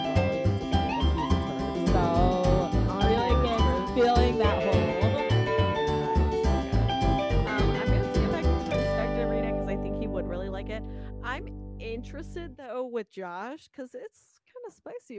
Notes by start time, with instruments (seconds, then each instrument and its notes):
0.04 steel-string acoustic guitar C4 E4 G4, clean electric guitar E5, muted upright bass stroke
0.15 upright bass F#2, steel-string acoustic guitar C3 G3 C4 E4 G4, clean electric guitar C5
0.32 steel-string acoustic guitar C4 E4 G4, muted upright bass stroke
0.44 upright bass G2, steel-string acoustic guitar G3 C4 E4 G4
0.61 steel-string acoustic guitar C4 E4 G4, muted upright bass stroke
0.72 upright bass E2, steel-string acoustic guitar C3 G3 C4 E4 G4, clean electric guitar G5
0.89 steel-string acoustic guitar C4 E4 G4, clean electric guitar A#5, muted upright bass stroke
1.00 upright bass D2, steel-string acoustic guitar G3 C4 E4 G4, clean electric guitar C6
1.18 steel-string acoustic guitar C4 E4 G4, clean electric guitar C6, muted upright bass stroke
1.30 upright bass E2, steel-string acoustic guitar C3 G3 C4 E4 G4, clean electric guitar C6
1.46 steel-string acoustic guitar C4 E4 G4, muted upright bass stroke
1.59 upright bass C2, steel-string acoustic guitar G3 C4 E4 G4
1.75 steel-string acoustic guitar C4 E4 G4, muted upright bass stroke
1.86 upright bass G1, steel-string acoustic guitar G2 D3 G3 B3 D4 G4
2.03 steel-string acoustic guitar G3 B3 D4 G4
2.14 upright bass F#1, steel-string acoustic guitar G3 B3 D4 G4
2.31 steel-string acoustic guitar G3 B3 D4 G4, muted upright bass stroke
2.43 upright bass G1, steel-string acoustic guitar G2 D3 G3 B3 D4 G4
2.60 steel-string acoustic guitar G3 B3 D4 G4
2.72 upright bass A1, steel-string acoustic guitar G3 B3 D4 G4
2.88 steel-string acoustic guitar G3 B3 D4 G4, muted upright bass stroke
3.01 upright bass B1, steel-string acoustic guitar G2 D3 G3 B3 D4 G4, clean electric guitar G5
3.18 steel-string acoustic guitar G3 B3 D4 G4, clean electric guitar A#5, muted upright bass stroke
3.29 upright bass C#2, steel-string acoustic guitar G3 B3 D4 G4, clean electric guitar D6
3.46 steel-string acoustic guitar G3 B3 D4 G4, clean electric guitar D6, muted upright bass stroke
3.58 upright bass D2, steel-string acoustic guitar G2 D3 G3 B3 D4 G4, clean electric guitar B5
3.75 steel-string acoustic guitar G3 B3 D4 G4
3.87 upright bass C2, steel-string acoustic guitar G3 B3 D4 G4
4.03 steel-string acoustic guitar G3 B3 D4 G4
4.15 upright bass D2, steel-string acoustic guitar D3 A3 D4 F#4 A4
4.32 steel-string acoustic guitar D4 F#4 A4, muted upright bass stroke
4.43 upright bass E2, steel-string acoustic guitar A3 D4 F#4 A4, clean electric guitar C5 E5
4.60 steel-string acoustic guitar D4 F#4 A4, clean electric guitar C5 E5, muted upright bass stroke
4.72 upright bass F#2, steel-string acoustic guitar D3 A3 D4 F#4 A4, clean electric guitar C5 E5
4.88 steel-string acoustic guitar D4 F#4 A4, clean electric guitar C5 A5, muted upright bass stroke
5.01 upright bass G2, steel-string acoustic guitar A3 D4 F#4 A4, clean electric guitar C5 A5
5.18 steel-string acoustic guitar D4 F#4 A4, clean electric guitar C5 A5, muted upright bass stroke
5.29 upright bass A2, steel-string acoustic guitar D3 A3 D4 F#4 A4, clean electric guitar D5 B5
5.46 steel-string acoustic guitar D4 F#4 A4, clean electric guitar D5 B5, muted upright bass stroke
5.57 upright bass F#2, steel-string acoustic guitar A3 D4 F#4 A4, clean electric guitar D5 B5
5.75 steel-string acoustic guitar D4 F#4 A4, clean electric guitar A5, muted upright bass stroke
5.87 upright bass E2, steel-string acoustic guitar D3 A3 D4 F#4 A4
6.03 steel-string acoustic guitar D4 F#4 A4, muted upright bass stroke
6.15 upright bass D2, steel-string acoustic guitar A3 D4 F#4 A4
6.31 steel-string acoustic guitar D4 F#4 A4
6.43 upright bass C2, steel-string acoustic guitar C3 G3 C4 E4 G4
6.60 steel-string acoustic guitar C4 E4 G4, muted upright bass stroke
6.72 upright bass A1, steel-string acoustic guitar G3 C4 E4 G4
6.89 steel-string acoustic guitar C4 E4 G4, clean electric guitar G5, muted upright bass stroke
7.01 upright bass G1, steel-string acoustic guitar C3 G3 C4 E4 G4
7.18 steel-string acoustic guitar C4 E4 G4, clean electric guitar D5, muted upright bass stroke
7.29 upright bass F#1, steel-string acoustic guitar G3 C4 E4 G4, clean electric guitar A#4
7.47 steel-string acoustic guitar C4 E4 G4, clean electric guitar C5, muted upright bass stroke
7.58 upright bass G1, steel-string acoustic guitar G2 D3 G3 B3 D4 G4, clean electric guitar G4
7.74 steel-string acoustic guitar G3 B3 D4 G4, clean electric guitar B4
7.86 upright bass A1, steel-string acoustic guitar G3 B3 D4 G4
8.03 steel-string acoustic guitar G3 B3 D4 G4, muted upright bass stroke
8.14 upright bass B1, steel-string acoustic guitar G2 D3 G3 B3 D4 G4
8.31 steel-string acoustic guitar G3 B3 D4 G4, muted upright bass stroke
8.42 upright bass D2, steel-string acoustic guitar G3 B3 D4 G4
8.59 steel-string acoustic guitar G3 B3 D4 G4
8.66 steel-string acoustic guitar G2
8.71 upright bass G1, steel-string acoustic guitar D3 G3, clean electric guitar D5
8.78 steel-string acoustic guitar B3 D4
8.84 steel-string acoustic guitar G4